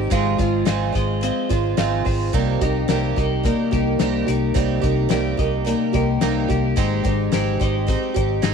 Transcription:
Already playing: G#3 C4 D#4 G4 D#5
0.10 G#1 G#2 D#3 F3 G#3 C4 F4, kick, closed hi-hat
0.38 G#1 F3 G#3 C4 F4, kick, closed hi-hat
0.65 G#1 G#2 D#3 F3 G#3 C4 F4 C5, snare, closed hi-hat
0.92 G#1 F3 G#3 C4 F4 D#5, kick, snare, closed hi-hat
1.21 F3 G#3 C4 F4, closed hi-hat
1.49 G#1 F3 G#3 C4 F4 C5, kick, closed hi-hat
1.77 G#1 G#2 D#3 F3 G#3 C4 F4, snare, closed hi-hat
2.05 G#1 F3 G#3 C4 F4 C5, kick, open hi-hat
2.33 C2 C3 G3 A#3 D#4 G4, kick, closed hi-hat
2.61 C2 A#3 D#4 G4, kick, closed hi-hat
2.88 C2 C3 G3 A#3 D#4 G4, snare, closed hi-hat
3.16 C2 A#3 D#4 G4 D#5, kick, closed hi-hat
3.43 G3 A#3 D#4 G4, kick, closed hi-hat
3.71 C2 A#3 D#4 G4, kick, closed hi-hat
3.99 C2 C3 G3 A#3 D#4 G4, snare, closed hi-hat
4.27 C2 A#3 D#4 G4, closed hi-hat
4.54 C2 C3 G3 A#3 D#4 G4, kick, closed hi-hat
4.82 C2 A#3 D#4 G4, kick, closed hi-hat
5.09 C2 C3 G3 A#3 D#4 G4, snare, closed hi-hat
5.37 C2 A#3 D#4 G4 D#5, kick, closed hi-hat
5.65 G3 A#3 D#4 G4, closed hi-hat
5.93 C2 A#3 D#4 G4, kick, closed hi-hat
6.21 C2 C3 G3 A#3 D#4 G4, snare, closed hi-hat
6.49 C2 A#3 D#4 G4, kick, closed hi-hat
6.76 G#1 G#3 C4 D#4 G4, kick, closed hi-hat
7.04 G#1 C4 D#4 G4, kick, closed hi-hat
7.32 G#1 G#3 C4 D#4 G4, snare, closed hi-hat
7.60 G#1 C4 D#4 G4 D#5, kick, snare, closed hi-hat
7.87 G#3 C4 D#4 G4, kick, closed hi-hat
8.14 G#1 C4 D#4 G4, kick, closed hi-hat
8.42 G#1 G#3 C4 D#4 G4, snare, closed hi-hat

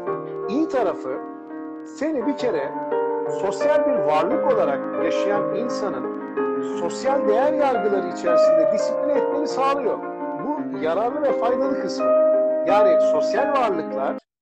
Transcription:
Already playing: F3 D4 F4 A#4
0.07 D#3 G4
0.43 A#3
0.78 D#4
1.14 A#3
1.50 D#4
2.21 G2
2.39 D3
2.56 A#3
2.74 D4
2.91 G4 A#4
3.09 D4
3.26 D3
3.43 G4
3.60 A#3 D5
3.78 D4
3.96 G4
4.13 D4
4.30 G#2 C5
4.47 D#3
4.66 C4
4.82 D#4
4.93 D5
4.98 G#4 C5
5.16 D#4
5.34 D#3
5.52 G#4
5.69 C4
5.86 D#4
6.04 G#4
6.21 D#4
6.37 F2 G#4
6.54 C3
6.72 G#3
6.89 C4
7.05 D#4 C5
7.24 C4
7.41 C3
7.59 F4
7.74 G#3 F5
7.94 C4
8.11 D#4
8.26 C4 D#5
8.43 A#2 D5
8.62 F3
8.79 D4 C5
8.97 F4
9.14 D4 A#4
9.32 F4
9.50 F3
9.67 F4
9.84 D4
10.03 F4
10.20 D4
10.39 F4
10.57 C3
10.74 G3
10.92 C4
11.10 D#4
11.28 G4 C5
11.46 D#4
11.63 G3
11.80 G4
11.98 C4 D#5
12.16 D#4
12.33 G4
12.50 D#4
12.68 C3 D#5
12.85 G#3
13.03 C4
13.20 D#4
13.37 G#4 G#5
13.54 D#4
13.72 G#3
13.90 C5
14.06 C4

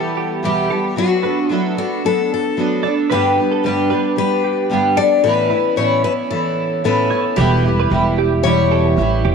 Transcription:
Already playing: E3 G3 B3 G4 A4
0.17 G4
0.43 E2 B2 E3 G3 B3 G4
0.70 E3 G3 B3 G4 A4
0.96 F#3 B3 D4 F#4 A4
1.22 B3 D4 A4 B4
1.49 F#3 B3 D4 A4
1.53 E4
1.77 B3 D4 F#4 A4
2.04 F#3 B3 D4 A4
2.34 A4
2.57 F#3 B3 D4 A4
2.83 B3 D4 A4 D5
3.10 G2 D3 G3 B3 D4 G4 B4
3.37 G3 B3 D4 G4
3.51 A4
3.63 G2 D3 G3 B3 D4 G4 B4
3.90 G3 B3 D4 G4 B4
4.16 G3 B3 D4 G4 B4
4.44 G4
4.69 G2 D3 G3 B3 D4 G4
4.97 G3 B3 D4 G4 A4 D5
5.23 A2 E3 B3 C#4 E4 B4
5.50 B3 C#4 E4 B4
5.76 A2 E3 B3 C#4 E4 C#5
6.04 B3 C#4 E4 B4
6.31 E3 B3 C#4 E4 A4
6.84 A2 E3 B3 C#4 E4 A4 B4
7.10 B3 C#4 E4 C#5
7.36 E1 E2 B2 E3 G3 E4 G4 B4
7.65 E3 G3 E4 G4
7.80 B4
7.90 E1 E3 G3 E4 G4
8.18 G4
8.43 E2 B2 E3 G3 E4 G4 C#5
8.72 A4
8.97 A1 E3 G3 E4 G4
9.25 E1 G4

